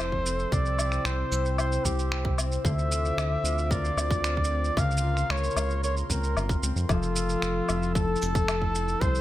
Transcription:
Already playing: F1 F3 C4 F4 A4 C5 E6
0.00 E4
0.12 kick
0.26 C4, shaker
0.39 shaker
0.52 C2 C3 C5 D5 G5, kick, shaker
0.65 shaker
0.79 E4, low woodblock, shaker
0.92 finger snap, shaker
1.05 C2 C4 C5, finger snap, shaker
1.32 C2 E4, shaker
1.45 shaker
1.58 C5, low woodblock, shaker
1.72 shaker
1.85 C2 C4 G4, kick, shaker
1.99 shaker
2.12 E4, finger snap
2.25 kick
2.38 C4, low woodblock, shaker
2.52 shaker
2.65 D2 D3 F4 C5 E5 D6, kick, shaker
2.78 shaker
2.91 F4, shaker
3.05 shaker
3.17 D2 C4, finger snap, low woodblock, shaker
3.44 D2 F4, shaker
3.58 shaker
3.71 A#4 D5, kick, shaker
3.84 C5, shaker
3.97 D2 C4, low woodblock, shaker
4.11 kick, shaker
4.24 F4, finger snap, shaker
4.37 kick
4.44 shaker
4.51 C4
4.64 shaker
4.77 C#2 C#3 A#4 F5 C6, kick, low woodblock, shaker
4.91 shaker
4.97 shaker
5.04 F4
5.17 finger snap, shaker
5.30 C#2 C#5, finger snap, shaker
5.37 shaker
5.44 shaker
5.50 shaker
5.56 C#2 F4, low woodblock, shaker
5.70 shaker
5.84 A#4 C#5, shaker
5.97 shaker
6.10 C#2 C4 A#4, kick, shaker
6.23 shaker
6.37 G1 F4, low woodblock, shaker
6.49 kick, shaker
6.63 C#2 C4, shaker
6.76 F2, shaker
6.89 F1 F3 F4 A4 E6, kick, low woodblock, shaker
7.03 shaker
7.16 shaker
7.29 shaker
7.42 F1 C4, finger snap, shaker
7.69 F1 E4, low woodblock, shaker
7.82 shaker
7.95 A4, kick, shaker
8.16 shaker
8.22 F1 C4, shaker
8.35 kick, shaker
8.48 E4, finger snap, low woodblock, shaker
8.62 kick
8.75 C4, shaker
8.88 shaker
9.01 C2 C3 C4 C5 G5, kick, shaker
9.15 shaker

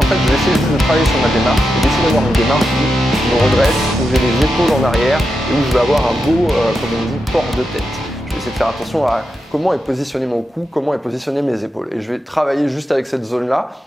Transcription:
0.01 C2 C3 G3 C4, kick, china
0.27 D1 D2 A2 D3, kick
0.53 D1 D2 A2, snare, china
0.79 C2 C3 G3 C4, kick
1.05 D1 D2 A2 D3, kick, china
1.57 C2 C3 G3 C4, kick, china
1.83 D1 D2 A2 D3, kick
2.07 D1 D2 A2, china
2.35 G1 G2 D3 G3, kick
2.60 C2 C3 G3 C4, snare, china
3.11 D1 D2 A2 D3, snare
3.39 G#1 G#2 D#3 G#3, mid tom
3.52 floor tom
3.64 D1 D2 A2 D3, kick, crash, china
3.89 D1 D2 A2
4.14 C2 C3 G3 C4, kick, china
4.41 D1 D2 A2 D3, kick
4.68 D1 D2 A2, snare, china
4.94 C2 C3 G3 C4, kick
5.19 D1 D2 A2 D3, kick, china
5.71 C2 C3 G3 C4, kick, china
5.97 D1 D2 A2 D3, kick
6.23 D1 D2 A2, china
6.49 G1 G2 D3 G3, kick
6.75 D1 D2 A2 D3, snare, china
7.02 D1 D2 A2
7.27 F1 F2 C3 F3, kick, china
7.53 G#1 G#2 D#3 G#3, kick
7.78 D1 D2 A2 D3, kick, china
8.05 D1 D2 A2
8.31 C2 C3 G3 C4, kick, china
8.56 D1 D2 A2 D3, kick
8.82 D1 D2 A2, snare, china
9.08 C2 C3 G3 C4, kick
9.34 D1 D2 A2 D3, kick, china
9.86 C2 C3 G3 C4, kick, china
10.12 D1 D2 A2 D3, kick
10.37 D1 D2 A2, china
10.63 G1 G2 D3 G3, kick
10.88 C2 C3 G3 C4, snare, china
11.40 D1 D2 A2 D3, snare
11.53 high tom
11.66 G#1 G#2 D#3 G#3, mid tom
11.79 floor tom

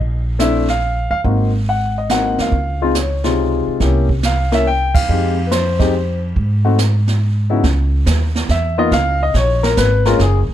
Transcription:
Already playing: A#1
0.39 A3 C4 D4 E4 E5, snare, hi-hat pedal
0.68 F5, snare
1.11 D#2 F5
1.24 G#1 A#3 C4 D#4 F#4, brush sweep, kick
1.69 F#5
1.98 D#5
2.10 A#3 C4 D#4 F#4 F#5, snare, hi-hat pedal
2.38 D2 F5, snare
2.52 C#2, brush sweep, kick
2.82 G#3 C4 D#4 F4
2.95 C#5, snare, hi-hat pedal
3.24 C3 G#3 D#4 F4, snare
3.67 muted upright bass stroke
3.80 C2 A#3 C#4 E4 G4, brush sweep, kick, snare
4.09 kick
4.23 F5, snare, hi-hat pedal
4.52 A#3 C#4 E4 A#4 E5, snare
4.67 G5
4.94 E2 F5, kick, ride
5.09 F2 G#3 C4 D#4 G4, brush sweep
5.47 B4
5.51 C5, snare, hi-hat pedal
5.79 G#3 C4 D#4 G4, kick, snare
6.36 G#2, brush sweep, kick
6.65 A3 C4 D#4 F#4
6.79 snare, hi-hat pedal
7.07 snare
7.50 C#3 B3 D#4 E4 F#4
7.64 C#2, brush sweep, kick, snare
8.06 D#2, kick, snare, hi-hat pedal
8.35 snare
8.49 E2 E5, kick, snare
8.78 A#3 B3 D#4 F4 D#5
8.92 C#2 F5, brush sweep, kick, snare
9.23 D#5
9.34 A#1 C#5, kick, snare
9.63 A#4, snare
9.77 G#1 B4, kick, snare, hi-hat pedal
10.05 G#3 A#3 C#4 F4 A#4, snare
10.19 F#1 G#4, brush sweep, kick, snare
10.49 muted upright bass stroke

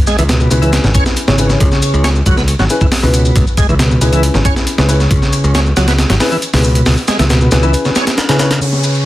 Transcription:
0.07 G#3, snare, shaker
0.18 C#2 E3, closed hi-hat, shaker
0.29 B2, snare, closed hi-hat, shaker
0.40 B2, shaker
0.51 C#2 B2 C#4 E4 G#4 B4, closed hi-hat, shaker
0.62 E3 C#4 E4 G#4 B4, closed hi-hat, shaker
0.73 snare, closed hi-hat, shaker
0.84 G#1 C#3, snare, shaker
0.95 C#4, kick, closed hi-hat, shaker
1.06 snare, shaker
1.17 closed hi-hat, shaker
1.28 G#1 C#3 C#4 E4 G#4 C#5, snare, shaker
1.38 C#4 E4 G#4 B4, closed hi-hat, shaker
1.50 C#4 E4 G#4 C#5, snare, shaker
1.60 C#2 C#3, kick, closed hi-hat, shaker
1.72 snare, shaker
1.82 closed hi-hat, shaker
1.94 C#2, shaker
2.04 C#4, snare, closed hi-hat, shaker
2.16 shaker
2.26 C#2 F#3, kick, closed hi-hat, shaker
2.37 B3, snare, shaker
2.48 closed hi-hat, shaker
2.59 G#1 F#3, snare, shaker
2.70 C#4 E4 G#4 B4, closed hi-hat, shaker
2.81 E3, kick, shaker
2.92 snare, open hi-hat, shaker
3.03 C#2 B2 C#4 E4 G#4 B4, shaker
3.14 closed hi-hat, shaker
3.25 shaker
3.36 C#2, kick, closed hi-hat, shaker
3.47 shaker
3.57 G#3, kick, closed hi-hat, shaker
3.69 C#2 E3, shaker
3.79 B2, snare, closed hi-hat, shaker
3.91 B2, shaker
4.01 C#2 B2 C#4 E4 G#4 B4, closed hi-hat, shaker
4.12 E3 C#4 E4 G#4 B4, closed hi-hat, shaker
4.23 closed hi-hat, shaker
4.34 G#1 C#3, snare, shaker
4.45 C#4, kick, closed hi-hat, shaker
4.56 snare, shaker
4.67 closed hi-hat, shaker
4.78 C#2 C#3 C#4 E4 G#4 B4, snare, shaker
4.88 C#4 E4 G#4 B4, closed hi-hat, shaker
5.00 snare, shaker
5.11 C#2 C#3, kick, closed hi-hat, shaker
5.22 snare, shaker
5.33 closed hi-hat, shaker
5.44 C#2, shaker
5.55 C#4, snare, closed hi-hat, shaker
5.66 shaker
5.77 C#2 F#3, snare, closed hi-hat, shaker
5.88 B3, snare, closed hi-hat, shaker
5.98 snare, closed hi-hat, shaker
6.10 G#1 F#3, snare, closed hi-hat, shaker
6.20 C#4 E4 G#4 B4, snare, open hi-hat, shaker
6.32 E3, shaker
6.42 closed hi-hat, shaker
6.53 C#2 B2 C#4 E4 G#4 B4, snare, open hi-hat, shaker
6.64 shaker
6.75 closed hi-hat, shaker
6.86 C#2, snare, open hi-hat, shaker
6.97 shaker
7.08 G#3, snare, closed hi-hat, shaker
7.19 C#2 E3, snare, closed hi-hat, shaker
7.30 B2, snare, closed hi-hat, shaker
7.41 B2, shaker
7.51 C#2 B2 C#4 E4 G#4 B4, snare, closed hi-hat, shaker
7.63 E3 C#4 E4 G#4 B4, shaker
7.74 closed hi-hat, shaker
7.85 C#3, snare, shaker
7.96 C#4, snare, closed hi-hat, shaker
8.07 snare, closed hi-hat, shaker
8.18 snare, closed hi-hat, shaker
8.29 C#3 C#4 E4 G#4 B4, snare, closed hi-hat, shaker
8.39 C#4 E4 G#4 B4, snare, closed hi-hat, shaker
8.51 snare, closed hi-hat, shaker
8.61 C#3, closed hi-hat, downlifter, shaker
8.73 snare, shaker
8.83 closed hi-hat, shaker
8.95 shaker

